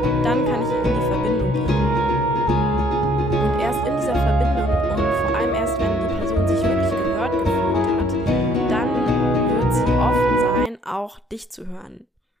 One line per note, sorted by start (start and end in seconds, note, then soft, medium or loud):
0.03 0.22 B1 medium
0.03 0.32 B2 medium
0.03 0.32 D#3 medium
0.03 0.31 F#3 medium
0.03 0.32 C#4 medium
0.03 0.32 D#4 medium
0.03 0.48 B4 medium
0.03 0.33 B4 medium
0.32 0.45 F#3 soft
0.32 0.46 C#4 medium
0.32 0.45 D#4 soft
0.32 0.45 B4 medium
0.46 0.70 F#3 soft
0.46 0.70 C#4 soft
0.46 0.70 D#4 soft
0.46 0.62 G#4 medium
0.46 0.69 B4 soft
0.61 0.89 A#4 medium
0.70 0.83 F#3 soft
0.70 0.84 C#4 soft
0.70 0.84 D#4 soft
0.70 0.84 B4 soft
0.84 1.20 B1 medium
0.84 1.14 B2 medium
0.84 1.14 D#3 medium
0.84 1.12 F#3 medium
0.84 1.12 C#4 medium
0.84 1.13 D#4 medium
0.84 1.13 B4 medium
0.84 1.48 B4 medium
1.13 1.27 F#3 soft
1.13 1.27 C#4 medium
1.13 1.26 D#4 medium
1.13 1.26 B4 medium
1.27 1.54 F#3 soft
1.27 1.53 C#4 soft
1.27 1.53 D#4 soft
1.27 1.53 B4 soft
1.39 1.57 C2 medium
1.54 1.68 F#3 soft
1.54 1.67 C#4 soft
1.54 1.67 D#4 soft
1.54 1.67 B4 soft
1.66 1.85 C#2 medium
1.66 1.96 C#3 medium
1.66 1.94 G#3 medium
1.66 1.95 C#4 medium
1.66 1.95 F4 medium
1.66 1.96 G#4 medium
1.66 2.50 A#4 medium
1.95 2.09 G#3 soft
1.95 2.09 C#4 soft
1.95 2.08 F4 medium
1.95 2.07 G#4 medium
2.09 2.36 C#4 soft
2.09 2.36 F4 soft
2.09 2.34 G#4 soft
2.35 2.48 C#4 soft
2.35 2.48 F4 soft
2.35 2.48 G#4 soft
2.47 2.84 C#2 medium
2.47 2.77 C#3 medium
2.47 2.77 G#3 medium
2.47 2.78 C#4 medium
2.47 2.78 F4 medium
2.47 3.28 G#4 medium
2.47 2.78 G#4 medium
2.78 2.91 G#3 medium
2.78 2.91 C#4 soft
2.78 2.91 F4 soft
2.78 2.90 G#4 medium
2.91 3.18 C#4 soft
2.91 3.18 F4 soft
2.91 3.17 G#4 soft
3.03 3.21 C#2 medium
3.18 3.31 C#4 soft
3.18 3.31 F4 soft
3.18 3.31 G#4 soft
3.29 3.49 C#2 medium
3.29 3.61 C#3 medium
3.29 3.59 G#3 medium
3.29 3.60 C#4 medium
3.29 3.86 G#4 medium
3.33 3.60 F4 medium
3.33 3.60 G#4 medium
3.60 3.74 G#3 medium
3.60 3.74 C#4 medium
3.60 3.74 F4 medium
3.60 3.73 G#4 medium
3.74 4.01 C#4 soft
3.74 4.01 F4 soft
3.74 3.99 G#4 soft
3.85 4.13 D#5 medium
4.01 4.14 C#4 soft
4.01 4.14 F4 soft
4.01 4.14 G#4 soft
4.12 4.51 C#2 medium
4.12 4.43 C#3 medium
4.12 4.43 G#3 medium
4.12 4.43 C#4 medium
4.12 4.44 F4 medium
4.12 4.44 G#4 medium
4.12 4.54 F5 medium
4.44 4.57 G#3 soft
4.44 4.57 C#4 soft
4.44 4.56 F4 medium
4.44 4.55 G#4 soft
4.54 4.83 F4 soft
4.54 4.82 G#4 soft
4.54 4.66 F5 medium
4.58 4.84 C#4 soft
4.67 4.94 D#5 medium
4.72 4.89 F2 medium
4.83 4.96 C#4 soft
4.83 4.97 F4 soft
4.83 4.97 G#4 soft
4.97 5.17 F#2 medium
4.97 5.25 F#3 medium
4.97 5.25 C#4 medium
4.97 5.26 E4 medium
4.97 5.27 A#4 medium
4.97 5.54 C#5 medium
5.26 5.40 F#3 soft
5.26 5.39 C#4 soft
5.26 5.39 E4 soft
5.26 5.38 A#4 medium
5.40 5.67 C#4 soft
5.40 5.66 E4 soft
5.40 5.66 A#4 soft
5.53 5.78 E5 medium
5.67 5.78 C#4 soft
5.67 5.79 E4 soft
5.67 5.79 A#4 soft
5.79 6.17 F#2 medium
5.79 6.07 F#3 medium
5.79 6.08 C#4 medium
5.79 6.08 E4 medium
5.79 6.09 A#4 medium
5.79 6.24 E5 medium
6.08 6.22 F#3 soft
6.08 6.22 C#4 medium
6.08 6.21 E4 soft
6.08 6.20 A#4 soft
6.21 6.49 C#4 soft
6.21 6.48 E4 soft
6.21 6.48 A#4 soft
6.21 6.34 C#5 medium
6.35 6.54 F#2 medium
6.35 6.63 D#5 medium
6.49 6.62 C#4 soft
6.49 6.63 E4 soft
6.49 6.63 A#4 soft
6.62 6.82 F#2 medium
6.62 6.89 F#3 medium
6.62 6.90 C#4 medium
6.62 6.91 E4 medium
6.62 6.91 A#4 medium
6.62 6.90 E5 medium
6.90 7.04 F#3 soft
6.90 7.05 C#4 medium
6.90 7.04 E4 medium
6.90 7.03 A#4 medium
6.90 7.22 C#5 medium
7.05 7.32 C#4 soft
7.05 7.31 E4 soft
7.05 7.31 A#4 soft
7.20 7.44 B4 medium
7.32 7.45 C#4 soft
7.32 7.45 E4 soft
7.32 7.45 A#4 soft
7.45 7.81 F#2 medium
7.45 7.73 F#3 medium
7.45 7.74 C#4 medium
7.45 7.74 E4 medium
7.45 7.72 A#4 medium
7.45 7.75 A#4 medium
7.73 7.87 F#3 medium
7.73 7.88 C#4 medium
7.73 7.87 E4 medium
7.73 7.98 G#4 medium
7.73 7.86 A#4 medium
7.87 8.14 C#4 soft
7.87 8.13 E4 soft
7.87 8.12 A#4 soft
8.00 8.17 F#2 medium
8.13 8.27 C#4 soft
8.13 8.26 E4 soft
8.13 8.26 A#4 soft
8.26 8.44 B1 medium
8.26 8.55 B2 medium
8.26 8.55 D#3 medium
8.26 8.53 F#3 medium
8.26 8.53 B3 medium
8.26 8.54 D#4 medium
8.26 8.54 B4 medium
8.54 8.67 F#3 medium
8.54 8.67 B3 medium
8.54 8.67 D#4 medium
8.54 8.79 F#4 medium
8.54 8.67 B4 medium
8.68 8.94 F#3 soft
8.68 8.94 B3 soft
8.68 8.94 D#4 soft
8.68 8.93 B4 soft
8.81 9.61 G#4 medium
8.94 9.07 F#3 soft
8.94 9.07 B3 soft
8.94 9.07 D#4 soft
8.94 9.07 B4 soft
9.06 9.42 B1 medium
9.06 9.35 B2 medium
9.06 9.35 D#3 medium
9.06 9.33 F#3 medium
9.06 9.34 B3 medium
9.06 9.34 D#4 medium
9.06 9.35 B4 medium
9.34 9.47 F#3 soft
9.34 9.48 B3 medium
9.34 9.48 D#4 medium
9.34 9.47 B4 soft
9.48 9.75 F#3 soft
9.48 9.74 B3 soft
9.48 9.74 D#4 soft
9.48 9.73 B4 soft
9.59 9.78 B1 medium
9.59 9.87 A#4 medium
9.74 9.85 F#3 soft
9.74 9.85 B3 soft
9.74 9.86 D#4 soft
9.74 9.86 B4 soft
9.85 10.05 B1 medium
9.85 10.15 B2 medium
9.85 10.15 D#3 medium
9.85 10.13 F#3 medium
9.85 10.13 B3 medium
9.85 10.14 D#4 medium
9.85 10.66 B4 medium
9.85 10.14 B4 medium
10.14 10.28 F#3 medium
10.14 10.28 B3 soft
10.14 10.28 D#4 soft
10.14 10.27 B4 medium
10.28 10.56 F#3 soft
10.28 10.55 B3 soft
10.28 10.54 D#4 soft
10.28 10.54 B4 soft
10.55 10.66 F#3 soft
10.55 10.66 B3 soft
10.55 10.66 D#4 soft
10.55 10.66 B4 soft